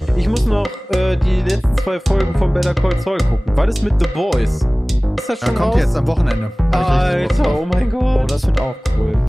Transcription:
0.08 0.45 B1 medium
0.08 kick medium
0.36 kick medium
0.36 closed hi-hat medium
0.50 0.63 G#1 medium
0.65 cross-stick medium
0.93 1.18 B1 medium
0.93 cross-stick medium
0.93 closed hi-hat medium
1.21 1.58 A#1 loud
1.21 kick loud
1.50 closed hi-hat medium
1.64 1.76 A#1 medium
1.64 kick loud
1.78 cross-stick medium
2.06 2.31 E2 medium
2.06 kick loud
2.06 closed hi-hat medium
2.20 cross-stick medium
2.34 2.72 C#2 loud
2.34 kick medium
2.63 closed hi-hat medium
2.77 3.02 A#1 medium
2.77 kick medium
2.77 cross-stick medium
2.91 cross-stick medium
3.19 3.32 A#1 medium
3.19 kick medium
3.19 cross-stick medium
3.19 closed hi-hat medium
3.48 3.85 G#1 loud
3.48 kick loud
3.76 closed hi-hat medium
3.90 4.03 G#1 loud
3.90 kick medium
4.04 cross-stick loud
4.32 4.57 D#2 medium
4.32 kick loud
4.32 cross-stick medium
4.32 closed hi-hat medium
4.61 4.98 B1 medium
4.61 kick medium
4.89 kick medium
4.89 closed hi-hat medium
5.03 5.16 G#1 medium
5.18 cross-stick medium
5.46 5.71 B1 medium
5.46 cross-stick medium
5.46 closed hi-hat medium
5.74 6.11 A#1 loud
5.74 kick loud
6.17 6.29 A#1 medium
6.17 kick medium
6.31 cross-stick medium
6.59 6.84 E2 medium
6.59 kick loud
6.73 cross-stick medium
6.87 7.25 C#2 loud
6.87 kick medium
7.30 7.54 A#1 loud
7.30 kick medium
7.30 cross-stick medium
7.44 cross-stick medium
7.72 7.85 A#1 medium
7.72 kick loud
7.72 cross-stick medium
8.01 8.38 G#1 loud
8.01 kick loud
8.29 closed hi-hat medium
8.43 8.55 G#1 loud
8.43 kick medium
8.57 cross-stick loud
8.85 9.10 D#2 medium
8.85 kick loud
8.85 cross-stick medium
8.85 closed hi-hat medium
9.14 9.28 B1 medium
9.14 kick medium

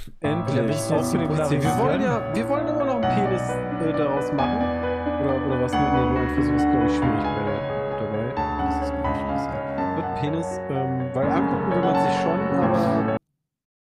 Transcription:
0.24 1.61 A1 medium
0.24 0.61 E5 medium
0.47 0.85 C#5 medium
0.71 1.08 E4 medium
0.94 1.32 E2 medium
1.18 1.55 E5 medium
1.41 1.64 C#5 medium
1.65 2.98 A#1 medium
1.65 2.02 F#5 medium
1.88 2.25 E5 medium
2.11 2.47 C#5 medium
2.33 2.70 E4 medium
2.56 2.93 E5 medium
2.80 3.03 C#5 medium
3.02 4.34 B1 medium
3.02 3.39 F#5 medium
3.26 3.62 D5 medium
3.49 3.85 B4 medium
3.72 4.07 D4 medium
3.94 4.30 D5 medium
4.17 4.39 B4 medium
4.38 5.69 E2 medium
4.38 4.74 G#5 loud
4.61 4.97 D5 medium
4.83 5.20 B4 medium
5.06 5.42 D4 medium
5.29 5.64 D5 medium
5.51 5.73 B4 medium
5.73 6.99 D2 medium
5.73 6.07 F#5 loud
5.94 6.29 B4 medium
6.16 6.51 F#4 medium
6.37 6.72 D3 medium
6.59 6.94 F#5 medium
6.80 7.03 B4 medium
7.02 8.32 C#2 medium
7.02 7.38 F5 medium
7.24 7.60 G#5 medium
7.47 7.83 C#5 medium
7.69 8.05 G#4 medium
7.91 8.28 G#5 medium
8.14 8.37 C#5 medium
8.37 9.02 D2 medium
8.37 8.73 A5 medium
8.59 8.95 C#4 medium
8.59 8.95 F#5 medium
8.82 9.05 C#5 medium
9.04 9.75 C#2 medium
9.04 9.43 B5 medium
9.28 9.67 C#4 medium
9.28 9.68 F5 medium
9.53 9.78 C#5 medium
9.78 11.20 F#2 medium
9.78 10.17 A5 medium
10.03 10.41 F#5 medium
10.27 10.65 C#5 medium
10.51 10.90 F#4 medium
10.75 11.15 F#5 medium
11.00 11.24 C#5 medium
11.23 12.58 F#1 medium
11.23 12.59 F#2 medium
11.35 11.54 C#3 medium
11.47 11.66 C#4 medium
11.59 11.78 A4 medium
11.71 11.90 C#5 medium
11.83 12.02 F#5 medium
11.95 12.13 A5 loud
12.06 12.24 F#5 medium
12.17 12.35 C#5 medium
12.28 12.47 A4 medium
12.40 12.58 F#4 medium
12.51 12.62 C#3 medium
12.62 13.17 A1 medium
12.62 13.17 A2 medium
12.74 12.92 A3 medium
12.85 13.03 C#4 medium
12.96 13.14 A4 medium
13.08 13.17 C#5 medium

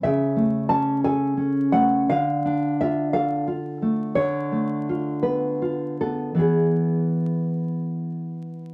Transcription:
0.03 2.05 C#3 medium
0.03 0.68 E5 medium
0.36 1.39 A3 soft
0.69 1.36 C#4 soft
0.69 1.03 A5 medium
1.04 2.09 A4 medium
1.04 1.71 G#5 loud
1.37 2.08 C#4 soft
1.72 2.09 A3 medium
1.72 2.07 F#5 medium
2.10 4.14 D3 medium
2.10 2.76 F5 loud
2.45 3.48 D4 soft
2.81 3.46 F4 medium
2.81 3.13 E5 loud
3.13 4.18 A4 medium
3.13 3.46 F5 medium
3.47 4.17 F4 medium
3.82 4.17 A3 soft
4.15 6.36 D3 medium
4.15 5.20 C#5 loud
4.52 5.63 A3 soft
4.89 5.61 F4 medium
5.23 6.00 B3 soft
5.23 5.98 B4 medium
5.62 6.42 F4 soft
6.01 6.35 B3 soft
6.01 6.37 A4 medium
6.35 8.71 E3 medium
6.35 8.72 B3 soft
6.35 8.72 E4 soft
6.39 8.34 G#4 medium

